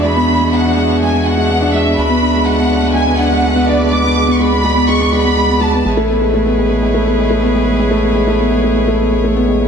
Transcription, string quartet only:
Already playing: E3 D4 F#4 G#4 E5
1.98 D3 B4
3.92 D5
5.85 E4 G#4 B4 C#5

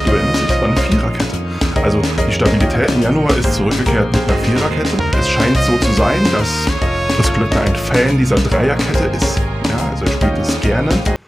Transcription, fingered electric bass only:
0.07 C#2
0.49 C2
0.92 A#1
1.34 F2
1.61 E2
1.76 D#2
2.18 F2
2.60 D#2
2.88 C#2
3.02 A#1
3.30 A1
3.44 G#1
3.86 A#1
4.29 G#1
4.55 F#1
4.70 D#2
4.98 D2
5.13 C#2
5.55 C2
5.97 C#2
6.24 F2
6.39 D#2
6.82 F1
7.24 G1
7.67 A1
7.94 A#1
8.09 C2
8.51 A#1
8.94 G1
9.37 G#1
9.64 D#2
9.78 C#2
10.21 D#2
10.63 A#1
11.06 G#1

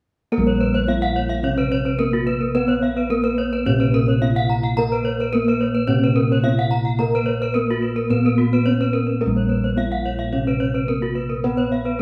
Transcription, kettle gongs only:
0.32 A#4
0.38 A#1
0.88 B3
2.00 B3
2.55 B4
3.10 B3
3.66 A#2
4.22 B3
4.79 A#4
5.33 B3
5.89 A#2
6.45 B3
7.00 A#4
7.55 B3
8.10 A#2
8.66 B3
9.21 A#4
9.26 A#1
9.77 B3
10.88 B3
11.44 B4

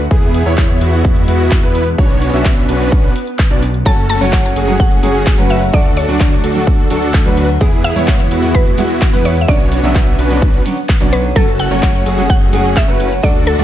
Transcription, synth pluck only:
3.86 A5
4.10 A5
4.80 F#5
5.50 E5
5.74 D5
5.97 C#5
7.84 E5
8.55 B4
9.25 C#5
9.41 E5
9.48 D5
11.13 B4
11.36 A4
11.60 F#5
12.30 F#5
12.77 E5
13.24 D5
13.47 A4

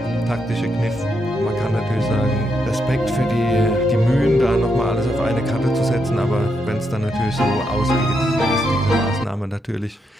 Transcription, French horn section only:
0.09 C4
0.34 A#3
0.47 C#4
0.97 D#4
1.11 F4
1.35 G4
1.47 G#4
1.73 F4
1.98 D#4
2.10 C#4
2.35 C4
2.47 D#4
2.95 F4
3.04 D#4
3.09 F4
3.70 C5
3.95 A#4
4.21 G4
4.45 F4
4.96 C4
5.10 C#4
5.38 D#4
5.51 E4
6.04 F4

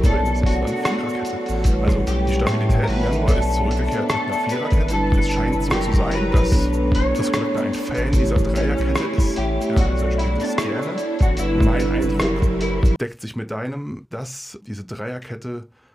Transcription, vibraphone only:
0.02 B3 A4 C#5 D5
1.64 G3 A3 E4 B4
1.74 C#5
2.47 E5 G5 A5
2.70 C#5 G5
2.88 F#5
3.10 A4 E5
3.26 B3 A4 C#5 D5
4.89 G3 D4 E4 B4
5.68 F#3 E4 G4 A#4
6.10 F#3 E4 G4 C#5
6.51 B3 D4 A4 C#5
8.13 A3 E4 G4 C#5
9.34 A3 E4 G4 E5
9.74 B3 A4 C#5 D5
11.37 G3 D4 E4 B4
12.18 F#3 E4 G4 A#4
12.59 F#3 E4 G4 A#4

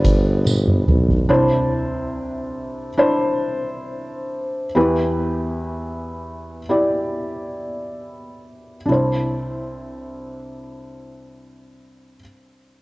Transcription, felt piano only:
Already playing: D3 G3 B3 B4 C5 D5
1.29 C2 C3 D4 E4 C5
2.97 D4 E4 C5
4.75 E2 E3 E4 G4 B4
6.69 E4 G4 D5
8.86 C2 D4 E4
8.92 C5

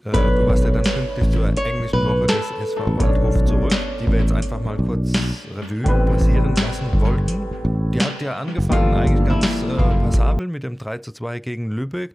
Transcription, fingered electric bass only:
0.15 B1
1.22 A1
1.80 muted fingered electric bass stroke
1.93 B1
2.87 A1
3.00 B1
4.07 A1
4.66 muted fingered electric bass stroke
4.79 B1
5.86 A1
6.93 G1
7.51 muted fingered electric bass stroke
7.65 A1
8.58 F#1
8.72 G1
9.79 F#1

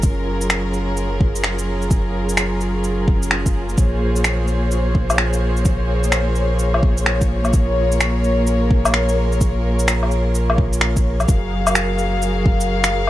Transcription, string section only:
Already playing: F#3 C#4 F4 G#4 A#4
3.78 A#3 C5 C#5
7.54 A#4
11.27 F#3 F#4 G#4 A#4 F5

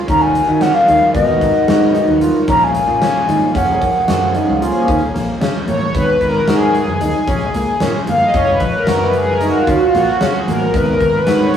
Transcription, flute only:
0.10 A#5
0.22 G#5
0.62 F#5
0.74 F5
1.14 D#5
2.50 A#5
2.64 G#5
3.57 F#5

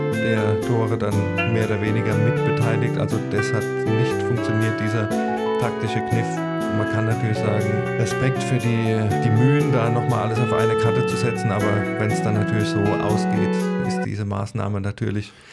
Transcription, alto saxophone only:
Already playing: A4
0.14 C5
0.37 A4
0.63 G4
1.38 F4
1.87 G4
2.13 B4
2.37 A4
2.62 G4
3.38 G4
3.87 A4
4.12 G4
4.37 E4
5.13 F#4
5.37 A4
5.63 G#4
5.88 F#4
6.37 E4
7.11 F#4
7.36 A4
7.60 G4
7.86 G4
8.10 G4
8.36 F4
9.11 F#4
9.36 A4
9.61 G#4
9.87 F#4
10.36 A4
11.11 A4
11.36 F#4
11.61 E4
11.86 E4
12.11 F#4
12.35 E4
13.10 F#4
13.35 A4
13.61 G#4
13.85 F#4

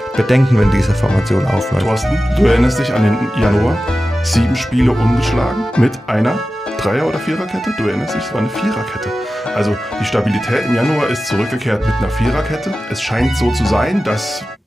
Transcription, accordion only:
Already playing: A4 C5
0.14 G4 B4
0.61 A4 C5
0.87 B4 D5
1.10 C5 E5
1.46 E5 G5
1.57 C5 E5
1.82 E5 G5
2.03 D#5 F#5
2.29 D#5 F#5
2.50 B4 E5
2.74 B4 D#5
2.96 A4 C#5
3.42 E4 B4
3.72 A4 C5
3.87 B4 E5
4.10 B4 D5
4.34 B4 E5
4.57 C5 E5
4.79 E4 A4
4.86 G4
4.93 F4 A4
6.16 D5
6.24 A4 C#5
6.48 A4 C#5
6.69 C#5 E5
6.95 D5 F#5
7.16 E5 G#5
7.47 F#5 A5
7.62 E5 G#5
7.88 D5 F#5
8.08 C#5 E5
8.32 A4 C#5
8.54 A4 C#5
9.00 F#4 B4
9.24 B4 D#5
9.46 B4 D#5
9.70 C#5 E5
9.92 D#5 F#5
10.27 F#5 A5
10.39 E5 G#5
11.80 A4 C#5
12.05 A4 C#5
12.27 C#5 E5
12.52 D5 F#5
12.73 E5 G#5
13.05 F#5 A5
13.22 F#5 B5
13.47 F#5 A5
13.69 F#5 A5
13.93 E5 G#5
13.98 F#5
14.04 E5 G#5
14.15 D5 F#5
14.39 C#5 E5

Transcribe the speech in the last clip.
Bedenken, wenn diese Formation aufläuft. Thorsten, du erinnerst dich an den Januar? Sieben Spiele ungeschlagen mit einer Dreier- oder Viererkette? Du erinnerst dich, es war eine Viererkette. Also die Stabilität im Januar ist zurückgekehrt mit einer Viererkette. Es scheint so zu sein, dass